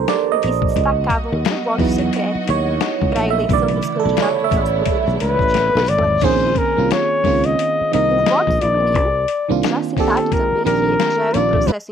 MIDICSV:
0, 0, Header, 1, 7, 480
1, 0, Start_track
1, 0, Tempo, 681818
1, 539, Time_signature, 4, 2, 24, 8
1, 8257, End_track
2, 0, Start_track
2, 0, Title_t, "Flugelhorn"
2, 0, Program_c, 0, 56
2, 3669, Note_on_c, 0, 71, 90
2, 4147, Note_on_c, 0, 74, 95
2, 4158, Note_off_c, 0, 71, 0
2, 4393, Note_on_c, 0, 72, 87
2, 4403, Note_off_c, 0, 74, 0
2, 4630, Note_on_c, 0, 70, 84
2, 4641, Note_off_c, 0, 72, 0
2, 4870, Note_on_c, 0, 73, 88
2, 4881, Note_off_c, 0, 70, 0
2, 5247, Note_on_c, 0, 75, 98
2, 5258, Note_off_c, 0, 73, 0
2, 5582, Note_off_c, 0, 75, 0
2, 5588, Note_on_c, 0, 75, 103
2, 6062, Note_on_c, 0, 74, 88
2, 6073, Note_off_c, 0, 75, 0
2, 6780, Note_off_c, 0, 74, 0
2, 7036, Note_on_c, 0, 69, 77
2, 7272, Note_on_c, 0, 70, 88
2, 7282, Note_off_c, 0, 69, 0
2, 7500, Note_off_c, 0, 70, 0
2, 7504, Note_on_c, 0, 70, 86
2, 7984, Note_on_c, 0, 74, 87
2, 7994, Note_off_c, 0, 70, 0
2, 8224, Note_on_c, 0, 71, 90
2, 8234, Note_off_c, 0, 74, 0
2, 8257, Note_off_c, 0, 71, 0
2, 8257, End_track
3, 0, Start_track
3, 0, Title_t, "FM electric piano"
3, 0, Program_c, 1, 5
3, 0, Control_c, 1, 64, 127
3, 0, Note_on_c, 1, 51, 44
3, 0, Note_on_c, 1, 53, 45
3, 0, Note_on_c, 1, 58, 42
3, 0, Note_on_c, 1, 62, 49
3, 0, Note_on_c, 1, 67, 81
3, 0, Note_on_c, 1, 69, 98
3, 0, Note_on_c, 1, 70, 91
3, 0, Note_on_c, 1, 72, 82
3, 64, Note_on_c, 1, 74, 93
3, 135, Note_off_c, 1, 74, 0
3, 224, Note_on_c, 1, 75, 92
3, 549, Note_off_c, 1, 53, 0
3, 549, Note_off_c, 1, 69, 0
3, 549, Control_c, 1, 64, 0
3, 550, Note_off_c, 1, 58, 0
3, 550, Note_off_c, 1, 67, 0
3, 551, Note_off_c, 1, 72, 0
3, 553, Note_off_c, 1, 62, 0
3, 553, Note_off_c, 1, 70, 0
3, 555, Note_off_c, 1, 51, 0
3, 669, Control_c, 1, 64, 127
3, 1265, Note_on_c, 1, 54, 51
3, 1266, Note_on_c, 1, 64, 56
3, 1269, Note_on_c, 1, 59, 55
3, 1275, Note_on_c, 1, 63, 61
3, 1393, Note_off_c, 1, 75, 0
3, 1759, Note_on_c, 1, 73, 87
3, 1953, Note_off_c, 1, 54, 0
3, 1954, Note_off_c, 1, 64, 0
3, 1956, Note_off_c, 1, 59, 0
3, 1959, Note_off_c, 1, 63, 0
3, 2325, Note_off_c, 1, 73, 0
3, 2326, Note_on_c, 1, 76, 91
3, 2462, Note_off_c, 1, 76, 0
3, 2468, Control_c, 1, 64, 0
3, 2468, Note_on_c, 1, 50, 55
3, 2474, Note_on_c, 1, 52, 51
3, 2474, Note_on_c, 1, 57, 51
3, 2481, Note_on_c, 1, 49, 58
3, 2487, Note_on_c, 1, 74, 103
3, 2593, Control_c, 1, 64, 127
3, 2802, Note_off_c, 1, 74, 0
3, 2813, Note_on_c, 1, 69, 85
3, 2877, Note_off_c, 1, 69, 0
3, 2972, Note_on_c, 1, 73, 92
3, 3105, Note_off_c, 1, 73, 0
3, 3127, Note_on_c, 1, 76, 93
3, 3155, Note_off_c, 1, 50, 0
3, 3158, Note_off_c, 1, 52, 0
3, 3158, Note_off_c, 1, 57, 0
3, 3162, Note_off_c, 1, 49, 0
3, 3805, Note_off_c, 1, 76, 0
3, 4379, Note_on_c, 1, 51, 84
3, 4387, Note_on_c, 1, 58, 79
3, 4388, Control_c, 1, 64, 0
3, 4391, Note_on_c, 1, 60, 76
3, 4395, Note_on_c, 1, 61, 81
3, 4400, Note_on_c, 1, 68, 92
3, 4498, Control_c, 1, 64, 127
3, 4721, Note_off_c, 1, 51, 0
3, 4725, Note_off_c, 1, 58, 0
3, 4727, Note_off_c, 1, 60, 0
3, 4729, Note_off_c, 1, 61, 0
3, 4732, Note_off_c, 1, 68, 0
3, 4763, Note_on_c, 1, 51, 59
3, 4765, Note_on_c, 1, 58, 55
3, 4772, Note_on_c, 1, 60, 56
3, 4777, Note_on_c, 1, 61, 53
3, 4781, Note_on_c, 1, 65, 68
3, 5073, Note_off_c, 1, 51, 0
3, 5074, Note_off_c, 1, 58, 0
3, 5077, Note_off_c, 1, 60, 0
3, 5080, Note_off_c, 1, 61, 0
3, 5082, Note_off_c, 1, 65, 0
3, 5099, Note_on_c, 1, 51, 70
3, 5107, Note_on_c, 1, 58, 58
3, 5109, Note_on_c, 1, 60, 63
3, 5115, Note_on_c, 1, 61, 65
3, 5120, Note_on_c, 1, 65, 76
3, 5542, Note_off_c, 1, 51, 0
3, 5546, Note_off_c, 1, 58, 0
3, 5547, Note_off_c, 1, 60, 0
3, 5550, Note_off_c, 1, 61, 0
3, 5553, Note_off_c, 1, 65, 0
3, 5574, Note_on_c, 1, 51, 70
3, 5579, Note_on_c, 1, 58, 61
3, 5585, Note_on_c, 1, 60, 65
3, 5588, Note_on_c, 1, 63, 62
3, 5595, Note_on_c, 1, 70, 68
3, 6296, Note_off_c, 1, 51, 0
3, 6299, Note_off_c, 1, 58, 0
3, 6302, Note_off_c, 1, 60, 0
3, 6303, Note_off_c, 1, 63, 0
3, 6307, Note_off_c, 1, 70, 0
3, 6309, Control_c, 1, 64, 0
3, 6426, Control_c, 1, 64, 127
3, 6678, Note_on_c, 1, 51, 69
3, 6684, Note_on_c, 1, 58, 67
3, 6686, Note_on_c, 1, 60, 66
3, 6692, Note_on_c, 1, 62, 68
3, 6699, Note_on_c, 1, 65, 83
3, 6990, Note_off_c, 1, 51, 0
3, 6993, Note_off_c, 1, 58, 0
3, 6994, Note_off_c, 1, 60, 0
3, 6997, Note_off_c, 1, 62, 0
3, 7001, Note_off_c, 1, 65, 0
3, 7018, Note_on_c, 1, 51, 71
3, 7023, Note_on_c, 1, 58, 61
3, 7027, Note_on_c, 1, 60, 66
3, 7031, Note_on_c, 1, 62, 69
3, 7039, Note_on_c, 1, 67, 81
3, 7462, Note_off_c, 1, 51, 0
3, 7464, Note_off_c, 1, 58, 0
3, 7466, Note_off_c, 1, 60, 0
3, 7469, Note_off_c, 1, 62, 0
3, 7472, Note_off_c, 1, 67, 0
3, 7498, Note_on_c, 1, 51, 71
3, 7499, Note_on_c, 1, 58, 60
3, 7504, Note_on_c, 1, 60, 64
3, 7513, Note_on_c, 1, 62, 65
3, 7515, Note_on_c, 1, 67, 76
3, 7942, Note_off_c, 1, 51, 0
3, 7943, Note_off_c, 1, 58, 0
3, 7945, Note_off_c, 1, 60, 0
3, 7950, Note_off_c, 1, 62, 0
3, 7951, Note_off_c, 1, 67, 0
3, 7980, Note_on_c, 1, 51, 66
3, 7986, Note_on_c, 1, 58, 57
3, 7990, Note_on_c, 1, 60, 57
3, 7995, Note_on_c, 1, 62, 61
3, 8002, Note_on_c, 1, 65, 76
3, 8201, Note_off_c, 1, 51, 0
3, 8204, Note_off_c, 1, 58, 0
3, 8206, Note_off_c, 1, 60, 0
3, 8209, Note_off_c, 1, 62, 0
3, 8212, Note_off_c, 1, 65, 0
3, 8220, Note_on_c, 1, 63, 91
3, 8226, Control_c, 1, 64, 0
3, 8226, Note_on_c, 1, 54, 76
3, 8232, Note_on_c, 1, 59, 76
3, 8257, Note_off_c, 1, 54, 0
3, 8257, Note_off_c, 1, 59, 0
3, 8257, Note_off_c, 1, 63, 0
3, 8257, End_track
4, 0, Start_track
4, 0, Title_t, "String section"
4, 0, Program_c, 2, 48
4, 526, Note_on_c, 2, 66, 73
4, 527, Note_on_c, 2, 59, 62
4, 530, Note_on_c, 2, 54, 67
4, 530, Note_on_c, 2, 75, 59
4, 2433, Note_off_c, 2, 59, 0
4, 2433, Note_off_c, 2, 66, 0
4, 2435, Note_off_c, 2, 54, 0
4, 2435, Note_off_c, 2, 75, 0
4, 2464, Note_on_c, 2, 57, 62
4, 2465, Note_on_c, 2, 52, 66
4, 2466, Note_on_c, 2, 59, 63
4, 2467, Note_on_c, 2, 64, 77
4, 4362, Note_off_c, 2, 57, 0
4, 4363, Note_off_c, 2, 52, 0
4, 4363, Note_off_c, 2, 59, 0
4, 4363, Note_off_c, 2, 64, 0
4, 8203, Note_on_c, 2, 54, 62
4, 8204, Note_on_c, 2, 49, 61
4, 8204, Note_on_c, 2, 59, 60
4, 8204, Note_on_c, 2, 66, 77
4, 8257, Note_off_c, 2, 49, 0
4, 8257, Note_off_c, 2, 54, 0
4, 8257, Note_off_c, 2, 59, 0
4, 8257, Note_off_c, 2, 66, 0
4, 8257, End_track
5, 0, Start_track
5, 0, Title_t, "Fretless electric bass"
5, 0, Program_c, 3, 35
5, 311, Note_on_c, 3, 34, 84
5, 512, Note_off_c, 3, 34, 0
5, 540, Note_on_c, 3, 37, 88
5, 746, Note_off_c, 3, 37, 0
5, 932, Note_on_c, 3, 39, 91
5, 1012, Note_off_c, 3, 39, 0
5, 1263, Note_on_c, 3, 40, 87
5, 1467, Note_off_c, 3, 40, 0
5, 1751, Note_on_c, 3, 39, 92
5, 1952, Note_off_c, 3, 39, 0
5, 2129, Note_on_c, 3, 37, 85
5, 2210, Note_off_c, 3, 37, 0
5, 2224, Note_on_c, 3, 34, 77
5, 2428, Note_off_c, 3, 34, 0
5, 2467, Note_on_c, 3, 35, 108
5, 2670, Note_off_c, 3, 35, 0
5, 2854, Note_on_c, 3, 35, 95
5, 2933, Note_off_c, 3, 35, 0
5, 3184, Note_on_c, 3, 33, 92
5, 3388, Note_off_c, 3, 33, 0
5, 3574, Note_on_c, 3, 35, 101
5, 3652, Note_off_c, 3, 35, 0
5, 3671, Note_on_c, 3, 37, 89
5, 3787, Note_off_c, 3, 37, 0
5, 3805, Note_on_c, 3, 33, 76
5, 4009, Note_off_c, 3, 33, 0
5, 4049, Note_on_c, 3, 35, 91
5, 4130, Note_off_c, 3, 35, 0
5, 4148, Note_on_c, 3, 32, 84
5, 4350, Note_off_c, 3, 32, 0
5, 4385, Note_on_c, 3, 34, 86
5, 4588, Note_off_c, 3, 34, 0
5, 4775, Note_on_c, 3, 36, 93
5, 4853, Note_off_c, 3, 36, 0
5, 5103, Note_on_c, 3, 37, 78
5, 5307, Note_off_c, 3, 37, 0
5, 5593, Note_on_c, 3, 36, 79
5, 5793, Note_off_c, 3, 36, 0
5, 5972, Note_on_c, 3, 34, 84
5, 6051, Note_off_c, 3, 34, 0
5, 6077, Note_on_c, 3, 34, 78
5, 6304, Note_off_c, 3, 34, 0
5, 6304, Note_on_c, 3, 36, 107
5, 6508, Note_off_c, 3, 36, 0
5, 6691, Note_on_c, 3, 36, 86
5, 6771, Note_off_c, 3, 36, 0
5, 7506, Note_on_c, 3, 34, 79
5, 7709, Note_off_c, 3, 34, 0
5, 7991, Note_on_c, 3, 34, 78
5, 8192, Note_off_c, 3, 34, 0
5, 8223, Note_on_c, 3, 37, 91
5, 8257, Note_off_c, 3, 37, 0
5, 8257, End_track
6, 0, Start_track
6, 0, Title_t, "Muted fretless electric bass strokes"
6, 1656, Note_on_c, 9, 29, 46
6, 1726, Note_off_c, 9, 29, 0
6, 5498, Note_on_c, 9, 29, 48
6, 5569, Note_off_c, 9, 29, 0
6, 7410, Note_on_c, 9, 29, 46
6, 7480, Note_off_c, 9, 29, 0
6, 8257, End_track
7, 0, Start_track
7, 0, Title_t, "Drums"
7, 56, Note_on_c, 9, 42, 71
7, 57, Note_on_c, 9, 38, 101
7, 126, Note_off_c, 9, 42, 0
7, 128, Note_off_c, 9, 38, 0
7, 301, Note_on_c, 9, 42, 67
7, 372, Note_off_c, 9, 42, 0
7, 436, Note_on_c, 9, 36, 96
7, 506, Note_off_c, 9, 36, 0
7, 534, Note_on_c, 9, 36, 98
7, 538, Note_on_c, 9, 42, 69
7, 605, Note_off_c, 9, 36, 0
7, 608, Note_off_c, 9, 42, 0
7, 770, Note_on_c, 9, 36, 85
7, 775, Note_on_c, 9, 42, 61
7, 841, Note_off_c, 9, 36, 0
7, 845, Note_off_c, 9, 42, 0
7, 1020, Note_on_c, 9, 42, 87
7, 1028, Note_on_c, 9, 38, 116
7, 1090, Note_off_c, 9, 42, 0
7, 1098, Note_off_c, 9, 38, 0
7, 1257, Note_on_c, 9, 36, 90
7, 1263, Note_on_c, 9, 46, 46
7, 1327, Note_off_c, 9, 36, 0
7, 1334, Note_off_c, 9, 46, 0
7, 1397, Note_on_c, 9, 42, 49
7, 1467, Note_off_c, 9, 42, 0
7, 1499, Note_on_c, 9, 42, 86
7, 1569, Note_off_c, 9, 42, 0
7, 1742, Note_on_c, 9, 42, 67
7, 1812, Note_off_c, 9, 42, 0
7, 1975, Note_on_c, 9, 42, 73
7, 1977, Note_on_c, 9, 38, 112
7, 2046, Note_off_c, 9, 42, 0
7, 2047, Note_off_c, 9, 38, 0
7, 2123, Note_on_c, 9, 36, 87
7, 2193, Note_off_c, 9, 36, 0
7, 2222, Note_on_c, 9, 42, 73
7, 2293, Note_off_c, 9, 42, 0
7, 2458, Note_on_c, 9, 36, 98
7, 2461, Note_on_c, 9, 42, 62
7, 2528, Note_off_c, 9, 36, 0
7, 2531, Note_off_c, 9, 42, 0
7, 2594, Note_on_c, 9, 42, 51
7, 2664, Note_off_c, 9, 42, 0
7, 2694, Note_on_c, 9, 42, 58
7, 2764, Note_off_c, 9, 42, 0
7, 2934, Note_on_c, 9, 42, 95
7, 2942, Note_on_c, 9, 38, 115
7, 3005, Note_off_c, 9, 42, 0
7, 3012, Note_off_c, 9, 38, 0
7, 3177, Note_on_c, 9, 36, 85
7, 3180, Note_on_c, 9, 42, 68
7, 3247, Note_off_c, 9, 36, 0
7, 3251, Note_off_c, 9, 42, 0
7, 3418, Note_on_c, 9, 42, 87
7, 3423, Note_on_c, 9, 36, 98
7, 3488, Note_off_c, 9, 42, 0
7, 3493, Note_off_c, 9, 36, 0
7, 3663, Note_on_c, 9, 42, 71
7, 3734, Note_off_c, 9, 42, 0
7, 3796, Note_on_c, 9, 36, 82
7, 3866, Note_off_c, 9, 36, 0
7, 3901, Note_on_c, 9, 42, 76
7, 3906, Note_on_c, 9, 38, 55
7, 3972, Note_off_c, 9, 42, 0
7, 3977, Note_off_c, 9, 38, 0
7, 4062, Note_on_c, 9, 38, 65
7, 4132, Note_off_c, 9, 38, 0
7, 4141, Note_on_c, 9, 42, 68
7, 4212, Note_off_c, 9, 42, 0
7, 4213, Note_on_c, 9, 43, 108
7, 4284, Note_off_c, 9, 43, 0
7, 4374, Note_on_c, 9, 49, 71
7, 4377, Note_on_c, 9, 36, 102
7, 4380, Note_on_c, 9, 42, 64
7, 4445, Note_off_c, 9, 49, 0
7, 4448, Note_off_c, 9, 36, 0
7, 4450, Note_off_c, 9, 42, 0
7, 4612, Note_on_c, 9, 36, 85
7, 4616, Note_on_c, 9, 42, 59
7, 4683, Note_off_c, 9, 36, 0
7, 4686, Note_off_c, 9, 42, 0
7, 4862, Note_on_c, 9, 42, 83
7, 4870, Note_on_c, 9, 38, 114
7, 4933, Note_off_c, 9, 42, 0
7, 4940, Note_off_c, 9, 38, 0
7, 5097, Note_on_c, 9, 36, 89
7, 5102, Note_on_c, 9, 46, 47
7, 5167, Note_off_c, 9, 36, 0
7, 5173, Note_off_c, 9, 46, 0
7, 5236, Note_on_c, 9, 42, 51
7, 5306, Note_off_c, 9, 42, 0
7, 5344, Note_on_c, 9, 42, 76
7, 5414, Note_off_c, 9, 42, 0
7, 5585, Note_on_c, 9, 42, 68
7, 5655, Note_off_c, 9, 42, 0
7, 5817, Note_on_c, 9, 42, 69
7, 5818, Note_on_c, 9, 38, 99
7, 5887, Note_off_c, 9, 42, 0
7, 5889, Note_off_c, 9, 38, 0
7, 5964, Note_on_c, 9, 36, 77
7, 6034, Note_off_c, 9, 36, 0
7, 6064, Note_on_c, 9, 42, 64
7, 6135, Note_off_c, 9, 42, 0
7, 6298, Note_on_c, 9, 36, 93
7, 6303, Note_on_c, 9, 42, 63
7, 6368, Note_off_c, 9, 36, 0
7, 6373, Note_off_c, 9, 42, 0
7, 6534, Note_on_c, 9, 42, 59
7, 6605, Note_off_c, 9, 42, 0
7, 6782, Note_on_c, 9, 42, 85
7, 6790, Note_on_c, 9, 38, 111
7, 6852, Note_off_c, 9, 42, 0
7, 6860, Note_off_c, 9, 38, 0
7, 7016, Note_on_c, 9, 36, 82
7, 7023, Note_on_c, 9, 46, 47
7, 7086, Note_off_c, 9, 36, 0
7, 7093, Note_off_c, 9, 46, 0
7, 7159, Note_on_c, 9, 42, 49
7, 7230, Note_off_c, 9, 42, 0
7, 7263, Note_on_c, 9, 36, 87
7, 7264, Note_on_c, 9, 42, 86
7, 7333, Note_off_c, 9, 36, 0
7, 7334, Note_off_c, 9, 42, 0
7, 7509, Note_on_c, 9, 42, 63
7, 7580, Note_off_c, 9, 42, 0
7, 7742, Note_on_c, 9, 42, 68
7, 7743, Note_on_c, 9, 38, 95
7, 7812, Note_off_c, 9, 42, 0
7, 7813, Note_off_c, 9, 38, 0
7, 7984, Note_on_c, 9, 42, 62
7, 8054, Note_off_c, 9, 42, 0
7, 8117, Note_on_c, 9, 36, 96
7, 8188, Note_off_c, 9, 36, 0
7, 8217, Note_on_c, 9, 36, 96
7, 8224, Note_on_c, 9, 42, 66
7, 8257, Note_off_c, 9, 36, 0
7, 8257, Note_off_c, 9, 42, 0
7, 8257, End_track
0, 0, End_of_file